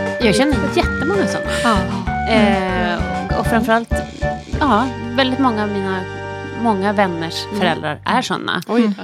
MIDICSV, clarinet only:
0, 0, Header, 1, 2, 480
1, 0, Start_track
1, 0, Key_signature, -2, "minor"
1, 0, Tempo, 308801
1, 1284, Time_signature, 4, 2, 24, 8
1, 13820, End_track
2, 0, Start_track
2, 0, Title_t, "Clarinet"
2, 0, Program_c, 0, 71
2, 0, Note_on_c, 0, 74, 91
2, 303, Note_off_c, 0, 74, 0
2, 339, Note_on_c, 0, 72, 100
2, 779, Note_off_c, 0, 72, 0
2, 823, Note_on_c, 0, 70, 87
2, 1112, Note_off_c, 0, 70, 0
2, 1146, Note_on_c, 0, 69, 79
2, 1284, Note_off_c, 0, 69, 0
2, 1298, Note_on_c, 0, 70, 97
2, 1738, Note_off_c, 0, 70, 0
2, 1784, Note_on_c, 0, 74, 88
2, 2220, Note_off_c, 0, 74, 0
2, 2259, Note_on_c, 0, 74, 91
2, 2921, Note_off_c, 0, 74, 0
2, 3215, Note_on_c, 0, 78, 98
2, 3655, Note_off_c, 0, 78, 0
2, 3695, Note_on_c, 0, 74, 78
2, 4167, Note_on_c, 0, 72, 86
2, 4191, Note_off_c, 0, 74, 0
2, 4474, Note_off_c, 0, 72, 0
2, 4483, Note_on_c, 0, 74, 69
2, 4555, Note_off_c, 0, 74, 0
2, 4658, Note_on_c, 0, 78, 90
2, 4961, Note_on_c, 0, 79, 85
2, 4985, Note_off_c, 0, 78, 0
2, 5106, Note_off_c, 0, 79, 0
2, 5116, Note_on_c, 0, 74, 84
2, 5233, Note_off_c, 0, 74, 0
2, 5358, Note_on_c, 0, 74, 79
2, 5474, Note_off_c, 0, 74, 0
2, 6080, Note_on_c, 0, 74, 85
2, 6196, Note_off_c, 0, 74, 0
2, 6554, Note_on_c, 0, 74, 86
2, 6671, Note_off_c, 0, 74, 0
2, 7036, Note_on_c, 0, 79, 81
2, 12062, Note_off_c, 0, 79, 0
2, 13820, End_track
0, 0, End_of_file